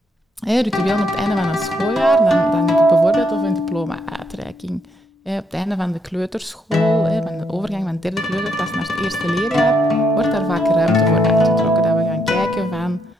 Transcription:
0.73 0.79 G4 medium
0.80 0.89 G4 soft
0.89 0.98 G4 soft
0.98 1.08 G4 soft
1.08 1.16 G4 soft
1.16 1.25 G4 soft
1.26 1.36 G4 soft
1.37 1.43 G4 soft
1.44 1.53 G4 soft
1.54 1.61 G4 soft
1.62 1.71 G4 soft
1.71 1.80 G4 soft
1.80 4.16 G4 medium
1.96 2.68 E4 soft
2.31 3.13 D4 medium
2.68 5.29 E4 medium
3.14 5.94 D4 soft
6.71 8.85 E3 soft
6.71 8.46 E5 medium
8.17 8.23 D5 medium
8.24 8.32 D5 soft
8.32 8.38 D5 soft
8.38 8.45 D5 soft
8.46 8.52 D5 soft
8.53 8.58 D5 soft
8.59 8.66 D5 medium
8.66 8.73 D5 soft
8.74 8.81 D5 soft
8.81 8.89 D5 soft
8.90 8.97 D5 soft
8.97 9.03 D5 soft
9.03 9.13 D5 medium
9.14 9.20 D5 soft
9.21 9.28 D5 soft
9.28 9.37 D5 soft
9.37 9.57 D5 medium
9.51 11.57 D3 soft
9.51 11.23 E5 soft
9.58 11.42 D5 medium
9.90 11.23 A3 soft
10.24 11.58 D4 soft
10.56 11.58 E4 soft
10.88 12.90 A2 medium
10.95 13.14 A4 medium
11.06 12.41 E3 soft
11.24 12.58 A3 soft
11.40 12.74 B3 soft
11.59 12.91 E4 soft
12.28 13.14 B4 medium

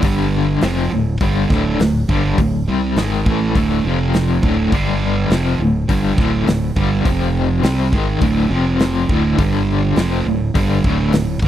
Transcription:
0.02 0.58 G1 medium
0.02 0.62 G2 loud
0.02 0.62 D3 loud
0.02 0.62 G3 loud
0.02 kick loud
0.02 open hi-hat medium
0.61 0.90 F1 medium
0.61 0.91 F2 medium
0.61 0.91 C3 medium
0.61 0.91 F3 loud
0.61 snare loud
0.61 open hi-hat medium
0.93 1.19 D1 medium
0.93 1.16 D2 medium
0.93 1.16 A2 medium
1.20 1.48 G1 loud
1.20 1.50 G2 medium
1.20 1.50 D3 medium
1.20 1.50 G3 medium
1.20 kick loud
1.20 open hi-hat soft
1.50 1.78 D1 loud
1.50 1.79 D2 medium
1.50 1.79 A2 medium
1.50 1.80 D3 loud
1.50 kick loud
1.50 snare soft
1.80 2.07 D1 medium
1.80 2.04 D2 medium
1.80 2.04 A2 medium
1.80 snare loud
1.80 open hi-hat medium
2.09 2.36 G1 medium
2.09 2.38 G2 medium
2.09 2.38 D3 medium
2.09 2.38 G3 loud
2.09 kick loud
2.38 2.65 D1 medium
2.38 2.62 D2 medium
2.38 2.62 A2 medium
2.38 kick medium
2.38 open hi-hat medium
2.68 2.95 C2 medium
2.68 2.96 C3 medium
2.68 2.97 G3 medium
2.68 2.97 C4 medium
2.96 3.24 G#1 medium
2.96 3.26 G#2 medium
2.96 3.26 D#3 medium
2.96 3.26 G#3 loud
2.96 snare loud
2.96 open hi-hat soft
3.26 3.53 A1 medium
3.26 3.55 A2 medium
3.26 3.55 E3 medium
3.26 3.56 A3 loud
3.26 kick loud
3.55 3.83 D1 medium
3.55 3.84 D2 medium
3.55 3.84 A2 medium
3.55 3.84 D3 medium
3.55 kick medium
3.55 open hi-hat medium
3.85 4.39 F1 medium
3.85 4.43 F2 medium
3.85 4.43 C3 medium
3.85 4.43 F3 loud
4.14 snare loud
4.14 open hi-hat medium
4.43 4.70 D1 medium
4.43 4.72 D2 medium
4.43 4.72 A2 loud
4.43 4.72 D3 medium
4.43 kick loud
4.72 5.27 G1 loud
4.72 5.30 G2 medium
4.72 5.30 D3 medium
4.72 5.31 G3 loud
4.72 kick loud
4.72 open hi-hat medium
5.30 5.57 F1 medium
5.30 5.60 F2 medium
5.30 5.60 C3 medium
5.30 5.60 F3 medium
5.30 snare loud
5.30 open hi-hat medium
5.59 5.87 D1 medium
5.59 5.84 D2 medium
5.59 5.84 A2 medium
5.89 6.17 G1 medium
5.89 6.17 G2 medium
5.89 6.18 D3 medium
5.89 6.18 G3 loud
5.89 kick loud
5.89 open hi-hat medium
6.18 6.45 D1 loud
6.18 6.46 D2 medium
6.18 6.47 A2 medium
6.18 6.47 D3 medium
6.18 kick loud
6.18 snare soft
6.47 6.74 D1 medium
6.47 6.71 D2 medium
6.47 6.71 A2 medium
6.47 snare loud
6.47 open hi-hat medium
6.76 7.04 G1 medium
6.76 7.05 G2 medium
6.76 7.05 D3 medium
6.76 7.05 G3 loud
6.76 kick medium
7.05 7.60 F1 medium
7.05 7.63 F2 medium
7.05 7.62 C3 loud
7.05 7.63 F3 loud
7.05 kick loud
7.05 open hi-hat medium
7.63 7.91 C2 medium
7.63 7.91 C3 medium
7.63 7.92 G3 loud
7.63 7.93 C4 medium
7.63 snare loud
7.63 open hi-hat medium
7.92 8.20 G#1 medium
7.92 8.21 G#2 medium
7.92 8.21 D#3 medium
7.92 8.21 G#3 loud
7.92 kick loud
8.21 8.49 D1 medium
8.21 8.49 D2 medium
8.21 8.50 A2 loud
8.21 8.50 D3 loud
8.21 kick loud
8.21 open hi-hat medium
8.50 9.05 F1 loud
8.50 9.08 F2 medium
8.50 9.08 C3 loud
8.50 9.09 F3 loud
8.79 snare loud
8.79 open hi-hat medium
9.09 9.36 D1 loud
9.09 9.38 D2 medium
9.09 9.38 A2 loud
9.09 9.38 D3 loud
9.09 kick loud
9.38 9.93 G1 loud
9.38 9.96 G2 medium
9.38 9.96 D3 medium
9.38 9.96 G3 loud
9.38 kick loud
9.38 open hi-hat medium
9.96 10.24 F1 medium
9.96 10.25 F2 medium
9.96 10.26 C3 medium
9.96 10.26 F3 loud
9.96 snare loud
9.96 open hi-hat medium
10.26 10.53 D1 medium
10.26 10.50 D2 medium
10.26 10.50 A2 medium
10.54 10.82 G1 loud
10.54 10.83 G2 medium
10.54 10.84 D3 medium
10.54 10.84 G3 loud
10.54 kick loud
10.54 open hi-hat medium
10.83 11.12 D1 loud
10.83 11.11 D2 medium
10.83 11.12 A2 medium
10.83 11.13 D3 medium
10.83 kick loud
11.13 11.41 D1 medium
11.13 11.36 D2 medium
11.13 11.37 A2 medium
11.13 snare loud
11.13 open hi-hat medium
11.42 11.48 G1 medium
11.42 11.48 G2 medium
11.42 11.48 D3 medium
11.42 11.48 G3 medium
11.42 kick loud

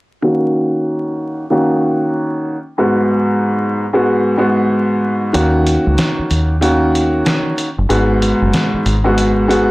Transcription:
0.22 1.43 D#3 medium
0.22 1.43 A#3 medium
0.22 1.43 C#4 medium
0.22 1.43 F#4 loud
1.50 2.55 D#3 loud
1.50 2.55 A#3 medium
1.50 2.56 C#4 medium
1.50 2.56 F#4 loud
2.78 3.83 G#2 medium
2.78 3.83 G#3 medium
2.78 3.83 B3 medium
2.78 3.84 F#4 loud
3.93 4.35 G#2 medium
3.93 4.35 G#3 medium
3.93 4.35 B3 medium
3.93 4.36 F#4 medium
4.37 5.28 G#2 medium
4.37 5.28 G#3 medium
4.37 5.28 B3 medium
4.37 5.29 F#4 loud
5.33 5.77 D#2 loud
5.33 6.54 D#3 medium
5.33 6.54 A#3 medium
5.33 6.54 C#4 medium
5.33 6.54 F#4 loud
5.33 closed hi-hat medium
5.67 closed hi-hat medium
5.87 5.96 C#2 medium
5.98 snare loud
5.98 closed hi-hat medium
6.19 muted fingered electric bass stroke soft
6.31 7.22 D#2 medium
6.31 closed hi-hat medium
6.61 7.66 D#3 loud
6.61 7.66 A#3 medium
6.61 7.66 C#4 medium
6.61 7.67 F#4 loud
6.61 closed hi-hat loud
6.95 closed hi-hat medium
7.26 snare loud
7.26 closed hi-hat medium
7.58 closed hi-hat medium
7.78 7.88 F#1 medium
7.89 8.32 G#1 loud
7.89 8.94 G#2 loud
7.89 8.94 G#3 medium
7.89 8.94 B3 medium
7.89 8.94 F#4 loud
7.89 closed hi-hat medium
8.22 closed hi-hat medium
8.42 8.51 F#1 medium
8.53 snare loud
8.53 closed hi-hat medium
8.74 muted fingered electric bass stroke soft
8.86 9.71 G#1 medium
8.86 closed hi-hat medium
9.04 9.46 G#2 medium
9.04 9.46 G#3 medium
9.04 9.46 B3 medium
9.04 9.46 F#4 loud
9.18 closed hi-hat loud
9.48 9.71 G#2 medium
9.48 9.71 G#3 medium
9.48 9.71 B3 medium
9.48 9.71 F#4 loud
9.48 closed hi-hat medium

